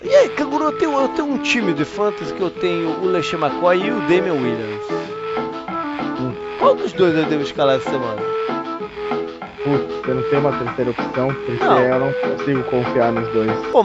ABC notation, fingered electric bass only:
X:1
M:4/4
L:1/8
Q:1/4=192
K:Am
V:1 name="Fingered electric bass" clef=bass
A,,,4 A,,, z C,,2 | E,,,4 E,,, z ^G,,,2 | A,,,4 A,,, z C,,2 | E,, z E,, z E,, z2 E,, |
A,,,4 A,,, z C,,2 | E,,,4 E,,, z ^G,,,2 | A,,,4 A,,, z C,,2 | E,,,4 E,,, z ^G,,,2 |
A,,,4 A,,, z F,,,2 | E,,,4 E,,, z ^G,,,2 | A,,,4 A,,, z C,,2 |]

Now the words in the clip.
E aí, Canguru, eu tenho, eu tenho um time de fantasy que eu tenho o Leche McCoy e o Damian Williams. Hum. Qual dos dois eu devo escalar essa semana? Putz, você não tem uma terceira opção, porque não. eu não consigo confiar nos dois. Pô,